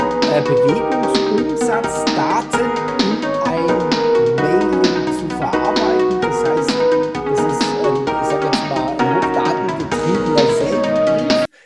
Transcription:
Already playing: soft synth lead B4
0.00 analog synth bass A#1, grand piano B3 G#4 A#5, synth arpeggio sound D#4
0.11 closed hi-hat
0.22 analog synth bass G#1, synth arpeggio sound D#4, snare, closed hi-hat
0.45 analog synth bass G#1, synth arpeggio sound F#4, soft synth lead B4, closed hi-hat
0.57 closed hi-hat
0.68 analog synth bass G1, grand piano D#4 G4 A#4, soft synth lead G4, synth arpeggio sound A#4, kick, closed hi-hat
0.92 analog synth bass G1, synth arpeggio sound D#4, closed hi-hat
1.03 synth arpeggio sound C#4, closed hi-hat
1.15 analog synth bass G1, snare, closed hi-hat
1.26 synth arpeggio sound D#4
1.38 analog synth bass G1, synth arpeggio sound D#4, soft synth lead A#4, kick, closed hi-hat
1.49 closed hi-hat
1.61 analog synth bass G1, synth arpeggio sound B3, closed hi-hat
1.72 synth arpeggio sound C#4
1.84 analog synth bass G#1, grand piano D#4 G4 A#4, synth arpeggio sound D#4, kick, closed hi-hat
1.95 closed hi-hat
2.07 analog synth bass G1, synth arpeggio sound D#4, snare, closed hi-hat
2.30 analog synth bass G1, synth arpeggio sound G4, closed hi-hat
2.42 closed hi-hat
2.53 analog synth bass G#1, grand piano B3 G#4 A#4, synth arpeggio sound A#4, kick, closed hi-hat
2.76 analog synth bass G#1, synth arpeggio sound D#4, closed hi-hat
2.88 synth arpeggio sound C#4, closed hi-hat
2.99 analog synth bass G#1, snare, closed hi-hat
3.11 synth arpeggio sound D#4
3.22 analog synth bass G#1, synth arpeggio sound D#4, soft synth lead C#5, closed hi-hat
3.34 closed hi-hat
3.45 analog synth bass G#1, synth arpeggio sound B3, soft synth lead B4, kick, closed hi-hat
3.57 synth arpeggio sound C#4
3.68 analog synth bass A#1, grand piano B3 G#4 A#4, synth arpeggio sound D#4, kick, closed hi-hat
3.80 closed hi-hat
3.92 analog synth bass G#1, synth arpeggio sound D#4, soft synth lead A#4, snare, closed hi-hat
4.15 analog synth bass G#1, synth arpeggio sound F#4, closed hi-hat
4.26 closed hi-hat
4.38 analog synth bass B1, grand piano D#4 F#4 B4, soft synth lead F#4, synth arpeggio sound F#4, kick, closed hi-hat
4.61 analog synth bass B1, synth arpeggio sound D#4, closed hi-hat
4.73 synth arpeggio sound C#4, closed hi-hat
4.84 analog synth bass B1, snare, closed hi-hat
4.96 synth arpeggio sound D#4
5.07 analog synth bass B1, synth arpeggio sound D#4, kick, closed hi-hat
5.19 closed hi-hat
5.30 analog synth bass B1, synth arpeggio sound B3, closed hi-hat
5.42 synth arpeggio sound C#4
5.53 analog synth bass C#2, grand piano D#4 F#4 B4, synth arpeggio sound D#4, kick, closed hi-hat
5.65 closed hi-hat
5.76 analog synth bass B1, synth arpeggio sound D#4, soft synth lead F#4, snare, closed hi-hat
5.99 analog synth bass B1, synth arpeggio sound F#4, closed hi-hat
6.11 closed hi-hat
6.22 analog synth bass G#1, grand piano B3 G#4 A#4, soft synth lead A#4, synth arpeggio sound A#4, kick, closed hi-hat
6.45 analog synth bass G#1, synth arpeggio sound D#4, closed hi-hat
6.57 synth arpeggio sound C#4, closed hi-hat
6.68 analog synth bass G#1, soft synth lead B4, snare, closed hi-hat
6.80 synth arpeggio sound D#4
6.92 analog synth bass G#1, synth arpeggio sound D#4, closed hi-hat
7.03 closed hi-hat
7.15 analog synth bass G#1, synth arpeggio sound B3, soft synth lead G#4, kick, closed hi-hat
7.26 synth arpeggio sound C#4
7.37 analog synth bass A#1, grand piano B3 G#4 A#4, synth arpeggio sound D#4, kick, closed hi-hat
7.49 closed hi-hat
7.61 analog synth bass G#1, synth arpeggio sound D#4, soft synth lead G#4, snare, closed hi-hat
7.84 analog synth bass G#1, synth arpeggio sound F#4, closed hi-hat
7.95 closed hi-hat
8.07 analog synth bass G1, grand piano D#4 G4 A#4, soft synth lead G4, synth arpeggio sound A#4, kick, closed hi-hat
8.30 analog synth bass G1, synth arpeggio sound D#4, closed hi-hat
8.42 synth arpeggio sound C#4, closed hi-hat
8.53 analog synth bass G1, snare, closed hi-hat
8.65 synth arpeggio sound D#4
8.76 analog synth bass G1, synth arpeggio sound D#4, kick, closed hi-hat
8.88 closed hi-hat
8.99 analog synth bass F#1, synth arpeggio sound B3, grand piano C#4 F#4 A#4, closed hi-hat
9.11 synth arpeggio sound C#4
9.22 analog synth bass G#1, grand piano C#4 F#4 A#4, synth arpeggio sound D#4, kick, closed hi-hat
9.34 closed hi-hat
9.45 analog synth bass F#1, synth arpeggio sound D#4, closed hi-hat, high tom
9.57 mid tom
9.68 analog synth bass F#1, synth arpeggio sound E4, closed hi-hat, mid tom
9.80 closed hi-hat, floor tom
9.91 analog synth bass G#1, string machine B2 G#3 D#4 A#4, grand piano B3 G#4 A#4, synth arpeggio sound D#4, soft synth lead A#4, kick, closed hi-hat, crash
10.03 closed hi-hat
10.15 synth arpeggio sound C#4, kick, closed hi-hat
10.26 analog synth bass G#1, closed hi-hat
10.38 analog synth bass G#1, synth arpeggio sound D#4, snare, closed hi-hat
10.49 synth arpeggio sound E4, closed hi-hat
10.61 analog synth bass G#1, soft synth lead C#5, kick, open hi-hat
10.72 synth arpeggio sound D#4, closed hi-hat
10.84 analog synth bass G#1, synth arpeggio sound D#4, soft synth lead D#5, closed hi-hat
10.96 closed hi-hat
11.07 analog synth bass G#1, synth arpeggio sound C#4, closed hi-hat
11.19 closed hi-hat
11.30 analog synth bass G#1, synth arpeggio sound D#4, soft synth lead D#5, snare, closed hi-hat
11.42 synth arpeggio sound C#4, closed hi-hat

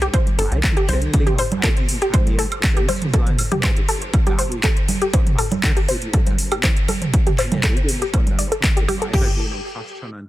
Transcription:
0.02 synth arpeggio sound G4, closed hi-hat
0.14 synth arpeggio sound C5, kick, closed hi-hat, high woodblock
0.27 closed hi-hat, high conga
0.39 analog synth bass G1, synth arpeggio sound A4, open hi-hat
0.52 analog synth bass C2, closed hi-hat
0.64 kick, clap, closed hi-hat
0.77 synth arpeggio sound G4, closed hi-hat
0.89 analog synth bass C2, synth arpeggio sound C5, open hi-hat, high conga
1.02 closed hi-hat
1.14 kick, closed hi-hat
1.27 synth arpeggio sound G4, closed hi-hat, mid tom
1.38 synth arpeggio sound C5, open hi-hat, high woodblock
1.52 closed hi-hat, high conga
1.64 synth arpeggio sound A4, kick, clap, closed hi-hat
1.77 closed hi-hat
1.89 open hi-hat
2.02 synth arpeggio sound G4, closed hi-hat
2.14 synth arpeggio sound C5, kick, closed hi-hat
2.27 closed hi-hat, high conga
2.39 synth arpeggio sound A4, open hi-hat
2.52 closed hi-hat, high woodblock
2.64 kick, clap, closed hi-hat
2.77 synth arpeggio sound G4, closed hi-hat
2.89 synth arpeggio sound C5, open hi-hat, high conga, high woodblock
3.02 closed hi-hat, mid tom
3.14 synth arpeggio sound A4, kick, closed hi-hat
3.27 closed hi-hat, mid tom
3.39 open hi-hat, high woodblock
3.52 synth arpeggio sound G4, closed hi-hat, mid tom, high conga
3.63 synth arpeggio sound C5, kick, clap, closed hi-hat
3.77 closed hi-hat
3.89 synth arpeggio sound A4, open hi-hat
4.02 closed hi-hat
4.14 kick, closed hi-hat, high woodblock
4.27 synth arpeggio sound G4, closed hi-hat, high conga
4.39 synth arpeggio sound C5, open hi-hat
4.52 closed hi-hat
4.64 synth arpeggio sound A4, kick, clap, closed hi-hat
4.77 closed hi-hat
4.88 open hi-hat, high conga
5.02 synth arpeggio sound G4, closed hi-hat
5.13 synth arpeggio sound C5, kick, closed hi-hat
5.27 closed hi-hat, mid tom
5.38 synth arpeggio sound A4, open hi-hat, high woodblock
5.52 closed hi-hat, high conga
5.64 kick, clap, closed hi-hat
5.77 synth arpeggio sound G4, closed hi-hat
5.89 synth arpeggio sound C5, open hi-hat
6.02 closed hi-hat
6.13 synth arpeggio sound A4, kick, closed hi-hat
6.27 closed hi-hat, high conga
6.38 open hi-hat
6.52 synth arpeggio sound G4, closed hi-hat, high woodblock
6.64 synth arpeggio sound C5, kick, clap, closed hi-hat
6.77 closed hi-hat
6.88 synth arpeggio sound A4, open hi-hat, high conga, high woodblock
7.02 closed hi-hat, mid tom
7.14 kick, closed hi-hat
7.27 synth arpeggio sound G4, closed hi-hat, mid tom
7.39 synth arpeggio sound C5, clap, open hi-hat, high woodblock
7.52 closed hi-hat, mid tom, high conga
7.64 synth arpeggio sound A4, kick, clap, closed hi-hat
7.77 closed hi-hat
7.89 open hi-hat
8.02 synth arpeggio sound G4, closed hi-hat
8.14 synth arpeggio sound C5, kick, closed hi-hat, high woodblock
8.27 closed hi-hat, high conga
8.39 synth arpeggio sound D5, open hi-hat
8.52 synth arpeggio sound A4, closed hi-hat
8.64 kick, clap, closed hi-hat
8.77 synth arpeggio sound G4, closed hi-hat
8.88 synth arpeggio sound G4, open hi-hat, high conga, high woodblock
9.02 synth arpeggio sound A4, closed hi-hat
9.13 analog synth bass G1, synth arpeggio sound G4, kick, crash

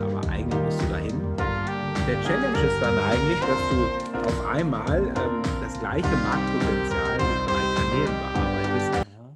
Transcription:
Already playing: fingered electric bass G2, grand piano A#2 A#3 D#4 F4 G4, analog synth pad D#3 G3 A#3 F4
0.08 snare
0.23 fingered electric bass D#2, kick, closed hi-hat
0.51 fingered electric bass D#3, grand piano A#3 D#4 F4 G4, closed hi-hat, floor tom
0.80 fingered electric bass D#2, kick, snare, clap, closed hi-hat, tambourine
1.10 fingered electric bass F1, closed hi-hat
1.24 floor tom
1.38 fingered electric bass G1, grand piano G2 D3 A#3 D4 G4 A#4, analog synth pad D3 G4, trumpet F4, kick, closed hi-hat
1.67 trumpet G4, closed hi-hat
1.82 fingered electric bass G1
1.96 fingered electric bass G1, kick, snare, clap, closed hi-hat, tambourine
2.25 fingered electric bass A#1, grand piano A#3 D4 G4 A#4, trumpet G#4, closed hi-hat
2.40 snare
2.54 fingered electric bass G1, grand piano A#3 D4 G4 A#4, trumpet A#4, kick, closed hi-hat
2.84 fingered electric bass G2, closed hi-hat, floor tom
3.12 fingered electric bass G1, kick, snare, clap, closed hi-hat, tambourine
3.41 fingered electric bass A#1, grand piano A#2 F3 C4 D4 F4 A#4, analog synth pad C4 F4, trumpet C5, closed hi-hat
3.57 floor tom
3.71 kick, closed hi-hat
4.00 closed hi-hat
4.13 fingered electric bass A#1, grand piano C4 D4 F4 A#4
4.29 fingered electric bass A#1, kick, snare, clap, closed hi-hat, tambourine
4.58 fingered electric bass A#1, closed hi-hat
4.73 snare
4.87 fingered electric bass A#1, kick, closed hi-hat
5.15 fingered electric bass A#2, grand piano C4 D4 F4 A#4, closed hi-hat, floor tom
5.45 fingered electric bass A#1, kick, snare, clap, closed hi-hat, tambourine
5.75 fingered electric bass A#1, closed hi-hat
5.89 floor tom
6.03 fingered electric bass C2, grand piano G2 G3 C4 D#4 G4, french horn section D#3 D#4, analog synth pad D#4 G4 C5 G5, trumpet F4, kick, closed hi-hat, crash
6.32 grand piano G3 C4 D#4 G4, trumpet G4, closed hi-hat
6.47 closed hi-hat
6.60 fingered electric bass C2, grand piano G3 C4 D#4 A#4, kick, snare, clap, closed hi-hat, tambourine
6.90 fingered electric bass C2, trumpet A#4, closed hi-hat, floor tom
7.05 snare, closed hi-hat
7.18 fingered electric bass C2, french horn section C3 C4, grand piano G3 C4 D#4 F4, trumpet C5, kick, closed hi-hat
7.48 fingered electric bass C2, grand piano G3 C4 D#4 G4, trumpet C5, closed hi-hat, floor tom
7.77 fingered electric bass C2, kick, snare, clap, closed hi-hat, tambourine
7.92 grand piano G3 C4 D#4 G4
8.06 fingered electric bass C2, trumpet G4, closed hi-hat
8.34 fingered electric bass G1, grand piano G2 D3 G3 B3 D4 G4, french horn section D3 D4, analog synth pad B4 D5 B5, kick, closed hi-hat
8.64 grand piano G3 B3 D4 G4, closed hi-hat
8.79 closed hi-hat
8.93 fingered electric bass G1, grand piano G3 B3 D4 G4, kick, snare, clap, closed hi-hat, tambourine

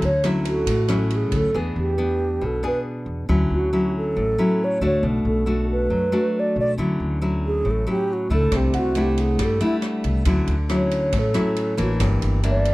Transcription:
Already playing: nylon-string guitar D3
0.01 upright bass D2, alto flute C#5, ride
0.24 nylon-string guitar F#3 C#4 E4, cross-stick, ride
0.45 alto flute F#4, tine electric piano A4, ride
0.67 upright bass A1, nylon-string guitar A2, kick, ride
0.88 nylon-string guitar F#3 C#4 E4, cross-stick, ride
1.10 ride
1.16 alto flute G#4
1.32 upright bass D2, kick, ride
1.37 alto flute A4
1.54 upright bass E2, nylon-string guitar E3 B3 D4 G#4, tine electric piano B4
1.76 upright bass E2, alto flute G4
1.98 nylon-string guitar B3 D4
2.41 upright bass B1, nylon-string guitar B2
2.46 alto flute A4
2.63 nylon-string guitar B3 D4 G#4, alto flute B4
3.06 upright bass E2
3.29 upright bass D2, nylon-string guitar D3 F#3 C#4 E4
3.50 upright bass D2, alto flute F#4
3.73 nylon-string guitar F#3 C#4 E4
3.98 alto flute A4
4.16 upright bass A1, nylon-string guitar A2
4.38 nylon-string guitar F#3 C#4 E4
4.64 alto flute C#5
4.81 upright bass D2, nylon-string guitar A3 D4 F#4
4.85 alto flute C#5
5.03 upright bass B1, nylon-string guitar B2
5.25 upright bass B1, alto flute A4
5.46 nylon-string guitar A3 D4 F#4
5.72 alto flute B4
5.90 upright bass F#2, nylon-string guitar F#3
6.12 nylon-string guitar A3 D4 F#4
6.40 alto flute D5
6.56 upright bass B1
6.60 alto flute D5
6.77 upright bass D2, nylon-string guitar D3 F#3 C#4 E4
7.00 upright bass D2
7.21 nylon-string guitar F#3 C#4 E4
7.47 alto flute G#4
7.65 upright bass A1, nylon-string guitar A2
7.71 alto flute A4
7.87 nylon-string guitar F#3 C#4 E4, alto flute G4
8.13 alto flute F#4
8.30 upright bass C#2, nylon-string guitar A3 D4 E4, alto flute A4
8.52 upright bass C2, nylon-string guitar C3, kick, cross-stick, ride
8.57 alto flute G4
8.73 upright bass C2, tine electric piano F#5, ride
8.78 alto flute F#4
8.95 nylon-string guitar A3 D4 E4, ride
9.01 alto flute G4
9.17 alto flute G#4, ride
9.39 upright bass G2, nylon-string guitar G3, kick, cross-stick, ride
9.45 alto flute A4
9.60 nylon-string guitar A3 D4 E4, alto flute E4, ride
9.82 cross-stick, ride
10.04 upright bass C2, ride
10.25 upright bass D2, nylon-string guitar D3 F#3 C#4 E4, kick, ride
10.47 upright bass D2, ride
10.69 nylon-string guitar F#3 C#4 E4, cross-stick, ride
10.75 alto flute C#5
10.91 ride
11.13 upright bass A1, nylon-string guitar A2, tine electric piano C#5, kick, ride
11.19 alto flute A4
11.34 nylon-string guitar F#3 C#4 E4, cross-stick, ride
11.56 ride
11.77 upright bass A1, nylon-string guitar E3 A#3 D4, ride
11.82 alto flute F#4
12.00 upright bass G1, nylon-string guitar G2, kick, cross-stick, ride
12.22 upright bass G1, ride
12.43 nylon-string guitar E3 A#3 D4, tine electric piano E5, ride
12.50 alto flute D5
12.65 ride

